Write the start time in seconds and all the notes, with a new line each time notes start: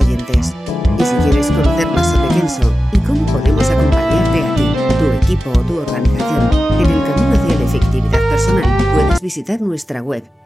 Already playing: E4 D5 E5 B5
0.01 B1, kick, hi-hat pedal, ride
0.19 muted fingered electric bass stroke, ride
0.31 E2 F3 B4 G#5, kick, ride
0.66 D3 F3 G#3 E4, muted fingered electric bass stroke, hi-hat pedal, ride
0.85 G#2, kick, ride
0.99 B3 B4, muted fingered electric bass stroke, snare, ride
1.15 E2 D3 F3 G#3 D4, snare
1.32 D4 D5, kick, hi-hat pedal, ride
1.48 D2 D3 F3 G#3 D4, snare
1.63 E4 E5, kick, ride
1.83 muted fingered electric bass stroke
1.95 E2 F4 F5, hi-hat pedal, ride
2.15 kick, snare, ride
2.30 E3, snare, ride
2.48 muted fingered electric bass stroke
2.62 B1, kick, snare, hi-hat pedal, ride
2.95 A1 G4 A4 E5 A5, kick, ride
3.14 snare
3.26 C3 G3 A3 E4, hi-hat pedal, ride
3.46 G1, kick, snare
3.59 C4 C5, snare, ride
3.77 D2 C3 G3 A3 E4, snare
3.92 E4 E5, kick, hi-hat pedal, ride
4.09 A1 C3 G3 A3 B3, snare, ride
4.25 ride
4.42 muted fingered electric bass stroke
4.56 A1 D4 D5, hi-hat pedal, ride
4.74 C4 C5, snare
4.89 A1, snare, ride
5.22 G1, kick, snare, hi-hat pedal, ride
5.41 ride
5.53 A#1 G#4 C5 D#5 C6, kick, ride
5.86 C#3 G#3 C4 D#4, muted fingered electric bass stroke, hi-hat pedal, ride
6.05 C#2, kick, snare, ride
6.18 A#3 A#4, muted fingered electric bass stroke, snare, ride
6.36 A#1 C#3 G#3 C4 D#4, snare
6.51 D#4 D#5, kick, hi-hat pedal, ride
6.70 G#1 C#3 G#3 C4 F4, snare
6.83 D#2 D#3 G3 C#4 F4 G4 C#5 F5 C#6, kick, ride
7.03 muted fingered electric bass stroke
7.16 C2, hi-hat pedal, ride
7.35 kick, snare, ride
7.48 A#1, snare, ride
7.82 A1, kick, snare, hi-hat pedal, ride
8.12 G#3 A#4 C5 G5 A#5, kick, ride
8.46 C3 G#3 A#3 G4, hi-hat pedal, ride
8.62 G1 G4 G5, kick, snare
8.79 snare, ride
8.96 C2 C3 G#3 A#3 D4, snare
9.09 F4 F5, kick, hi-hat pedal, ride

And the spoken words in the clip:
oyentes. Y si quieres conocer más sobre Kenso y cómo podemos acompañarte a ti, tu equipo o tu organización en el camino hacia la efectividad personal, puedes visitar nuestra web